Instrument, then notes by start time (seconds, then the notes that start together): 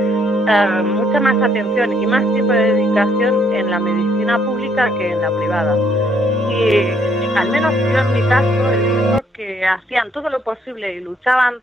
ambient pad
Already playing: G#3 D#4 A#4 C5
4.49 G#2
5.00 C#5
5.30 F4
5.54 A#3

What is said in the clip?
eh, mucha más atención y más tiempo de dedicación en la medicina pública que en la privada y al menos yo en mi caso he visto que hacían todo lo posible y luchaban